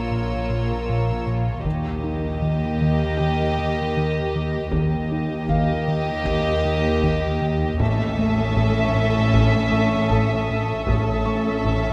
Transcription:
Already playing: A#1 A#2 A#3 F4 C#5 A#5 C6 E6
0.11 A#2
0.50 A#2
0.90 A#2
1.27 A#2
1.64 D#2 D#3 A#3 G4 D#5, taiko
2.04 D#4
2.42 D#3
2.82 D#3
3.17 D#3 G4 G5
3.59 D#3
3.97 D#3
4.35 D#3
4.71 D#2 D#3 A#3 G4 D#5, taiko
5.12 D#4
5.49 D#3 F5, taiko
5.88 D#3
6.25 D#3 A#6, taiko
6.65 D#3
7.03 D#3, taiko
7.42 D#3
7.79 A1 A2 C#4 A4 E5 C#6 D#6 E6, taiko
8.19 A3
8.57 A2, taiko
8.95 A2
9.34 A2, taiko
9.73 A2
10.10 A2 A4 A5, taiko
10.50 A2
10.88 A1 A2 C#4 A4 E5, taiko
11.25 A3 C#6
11.53 E6
11.65 A2, taiko

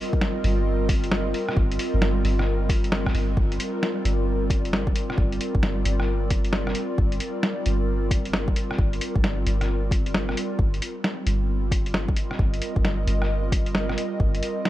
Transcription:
Already playing: G3 C4 F4 A#4 D#5
0.13 kick
0.21 snare
0.44 G1, open hi-hat
0.89 kick, open hi-hat
1.04 closed hi-hat
1.12 snare
1.34 open hi-hat
1.49 cross-stick
1.57 G1, kick
1.72 closed hi-hat
1.79 open hi-hat
1.94 G1
2.02 snare
2.24 G1, open hi-hat
2.39 cross-stick
2.69 kick, open hi-hat
2.84 closed hi-hat
2.92 snare
3.06 kick, cross-stick
3.14 G1, open hi-hat
3.37 G1, kick
3.52 closed hi-hat
3.60 D5, closed hi-hat
3.83 snare
4.05 G1, closed hi-hat
4.50 kick, closed hi-hat
4.65 closed hi-hat
4.73 snare
4.87 kick
4.96 closed hi-hat
5.10 cross-stick
5.18 G1, kick
5.32 closed hi-hat
5.41 closed hi-hat
5.55 G1, kick
5.63 snare
5.85 G1, closed hi-hat
6.00 cross-stick
6.30 kick, closed hi-hat
6.45 closed hi-hat
6.53 snare
6.67 cross-stick
6.75 closed hi-hat
6.98 G1, kick
7.12 closed hi-hat
7.20 closed hi-hat
7.43 snare
7.66 G1, closed hi-hat
8.11 kick, closed hi-hat
8.25 closed hi-hat
8.33 snare
8.48 kick
8.56 closed hi-hat
8.71 cross-stick
8.78 G1, kick
8.93 closed hi-hat
9.01 closed hi-hat
9.16 G1, kick
9.24 snare
9.46 G1, closed hi-hat
9.61 cross-stick, closed hi-hat
9.91 kick, closed hi-hat
10.06 closed hi-hat
10.14 snare
10.29 cross-stick
10.37 closed hi-hat
10.58 G1 G3, kick
10.74 closed hi-hat
10.80 C4, closed hi-hat
11.04 F4, snare
11.27 G1, closed hi-hat
11.71 kick, closed hi-hat
11.86 closed hi-hat
11.92 A#4 D#5, snare
12.09 kick
12.16 closed hi-hat
12.31 cross-stick
12.39 G1, kick
12.54 closed hi-hat
12.62 closed hi-hat
12.76 G1, kick
12.85 snare
13.07 G1, closed hi-hat
13.22 cross-stick
13.52 kick, closed hi-hat
13.66 closed hi-hat
13.75 snare
13.89 cross-stick
13.98 closed hi-hat
14.20 G1, kick
14.35 closed hi-hat
14.43 closed hi-hat
14.65 snare

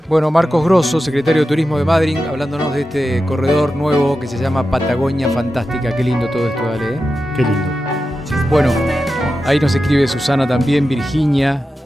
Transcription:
0.38 B2
0.61 B3
0.82 B3 F#4 D5
1.06 B4
1.26 B3 F#4 D5
1.50 B4
1.71 F#2
1.94 A#3
2.15 A#3 F#4 E5
2.38 A#4
2.59 A#3 F#4 E5
2.82 A#4
3.03 F#2
3.25 B3
3.47 B3 F#4 D5
3.69 B4
3.91 B3 F#4 D5
4.13 B4
4.35 F#2
4.57 A#3
4.79 A#3 E4 C#5
5.01 A#4
5.24 A#3 E4 C#5
5.46 A#4
5.68 B1 B2 F#4
5.91 B3 D5
6.13 D4 F#4 C#5 B5
6.35 F#4
6.56 D4 F#4 B4 B5
6.79 F#4 G4
7.00 D2 D3 F#4
7.23 D4
7.44 D4 F#4 A5
7.66 A4
7.88 D4 F#4 D5 A5
8.10 A4
8.31 E1 E2 G4
8.54 G3 D5
8.75 B3 E4 C#5 G5
8.98 B4
9.10 B4
9.18 F1 F2 B3 D4 A#4 F5
9.42 D4 G#4 B4
9.64 F#1 F#2 G#4
9.87 B3
10.08 B3 C#4 F#4 F#5
10.31 F#4
10.53 F#1 F#2 A#3 C#4 F#5
10.76 C#4 F#4
10.98 B1 B2 F#4

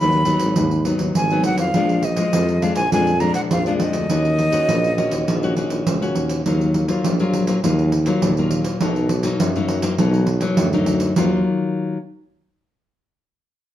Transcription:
Already playing: D#2 D#3 F#3 B3 D#4 B5
0.12 pandeiro
0.25 F#3 B3 D#4, pandeiro
0.39 G#1, pandeiro
0.56 D#2 G#2, pandeiro
0.71 pandeiro
0.85 F#3 B3 D#4, pandeiro
0.99 D#2, pandeiro
1.15 G#1 D#3 G#5, pandeiro
1.30 F#3 B3 D#4, pandeiro
1.44 F#5, pandeiro
1.58 F2 F5, pandeiro
1.74 A#1 A#2 F3 G#3 D4, pandeiro
1.89 pandeiro
2.03 D#5, pandeiro
2.16 F3 G#3, pandeiro
2.33 F2, pandeiro
2.49 pandeiro
2.62 F3 G#3 D4 F5, pandeiro
2.75 A#1 G#5, pandeiro
2.92 F2 A#2 F3 G#3 D4 G#5, pandeiro
3.07 pandeiro
3.20 F3 G#3 D4 A#5, pandeiro
3.34 F#5, pandeiro
3.51 A#1 F2 F5, pandeiro
3.66 F3 G#3 D4 F5, pandeiro
3.80 D#5, pandeiro
3.93 D2, pandeiro
4.10 D#2 D#3 A#3 C#4 F#4, pandeiro
4.25 pandeiro
4.39 pandeiro
4.52 A#3 C#4 F#4, pandeiro
4.68 A#1 A#2, pandeiro
4.84 pandeiro
4.97 A#3 C#4 F#4, pandeiro
5.11 D#2, pandeiro
5.28 A#1 D#3, pandeiro
5.43 A#3 C#4 F#4, pandeiro
5.57 A#3 C#4 F#4, pandeiro
5.70 A#1, pandeiro
5.86 C#2 A#2, pandeiro
6.01 A#3 C#4 F#4, pandeiro
6.15 D#2, pandeiro
6.29 pandeiro
6.46 D#2 D#3 F#3 A#3 F4, pandeiro
6.61 pandeiro
6.74 pandeiro
6.88 F#3 A#3 F4, pandeiro
7.04 A#1 A#2, pandeiro
7.19 F#3 A#3 F4, pandeiro
7.33 pandeiro
7.47 F#3 A#3 F4, pandeiro
7.63 D#2 D#3 F#3 A#3 F4, pandeiro
7.79 pandeiro
7.92 pandeiro
8.06 F#3 A#3 F4, pandeiro
8.22 D#2 A#2, pandeiro
8.37 F#3 A#3 F4, pandeiro
8.51 pandeiro
8.64 pandeiro
8.80 B1 B2 F#3 A#3 D#4, pandeiro
8.96 pandeiro
9.09 pandeiro
9.23 F#3 A#3 D#4, pandeiro
9.40 F#2, pandeiro
9.56 F#3 A#3 D#4, pandeiro
9.68 pandeiro
9.82 F#3 A#3 D#4, pandeiro
9.98 B1 B2 F#3 A#3 D#4, pandeiro
10.14 pandeiro
10.27 pandeiro
10.41 F#3 A#3 D#4, pandeiro
10.57 D2 F#2, pandeiro
10.73 F#3 A#3 D#4, pandeiro
10.86 pandeiro
11.00 pandeiro
11.16 D#2 D#3 F#3 A#3 F4, pandeiro

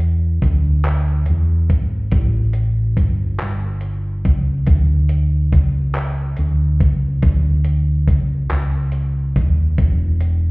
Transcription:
Already playing: E2
0.42 D2, kick, closed hi-hat
0.84 clap, closed hi-hat
1.26 E2, closed hi-hat
1.70 G#1, kick, closed hi-hat
2.12 A1, kick, closed hi-hat
2.53 closed hi-hat
2.97 G1, kick, closed hi-hat
3.39 G1, clap, closed hi-hat
3.81 closed hi-hat
4.25 C#2, kick, closed hi-hat
4.67 D2, kick, closed hi-hat
5.09 closed hi-hat
5.53 C#2, kick, closed hi-hat
5.94 clap, closed hi-hat
6.37 D2, closed hi-hat
6.80 C#2, kick, closed hi-hat
7.22 D2, kick, closed hi-hat
7.65 closed hi-hat
8.08 C#2, kick, closed hi-hat
8.50 C#2, clap, closed hi-hat
8.92 closed hi-hat
9.36 D#2, kick, closed hi-hat
9.78 E1, kick, closed hi-hat
10.21 closed hi-hat

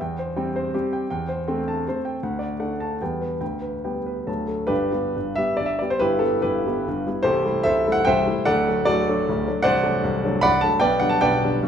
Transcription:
0.01 E2 G5
0.19 C5
0.36 G3 C4 G5
0.56 C5
0.74 G3 C4 G4
0.93 G5
1.10 E2 G5
1.29 C5
1.48 A3 C4 G5
1.68 A5
1.88 A3 C4 C5
2.05 G5
2.23 D2 F#5
2.39 D5
2.60 A3 D4 F#5
2.80 A5
3.02 E2 G3 B3 G5
3.21 B4
3.41 D2 G5
3.61 B4
3.84 G3 B3 G5
4.06 B4
4.27 D2 F#3 A3 A5
4.48 A4
4.67 G1 G2 D4 G4 B4
4.92 G3 B3 G4
5.16 G1 G2
5.36 G3 B3 G4 E5
5.57 G1 G2 D5
5.66 E5
5.79 G3 B3 G4 D5
5.90 C5
5.99 G1 G2 E4 G4 B4
6.19 G3 B3 E4 A4
6.42 G1 G2 E4 G4 B4
6.67 G3 B3 E4
6.88 G1 G2
7.07 G3 B3 E4
7.23 C1 C2 G4 A4 C5
7.44 G3 A3 E4
7.63 C1 C2 A4 C5 E5
7.87 G3 A3 E4
7.92 F#5
8.05 C1 C2 C5 E5 G5
8.27 G3 A3 E4
8.45 D1 D2 A4 D5 F#5
8.68 F#3 A3
8.85 D1 D2 F#4 A4 D5
9.09 F#3 A3 D4
9.28 D1 D2
9.48 F#3 A3 D4
9.62 C1 C2 C5 D5 F#5
9.83 F#3 A3 D4
10.04 C1 C2
10.24 F#3 A3 D4
10.41 C1 C2 D5 F#5 B5
10.61 F#3 A3 D4 A5
10.80 B1 B2 B4 D5 G5
11.00 D3 G3 D4 F#5
11.09 A5
11.21 B1 B2 B4 D5 G5
11.44 D3 G3 D4
11.62 B1 B2

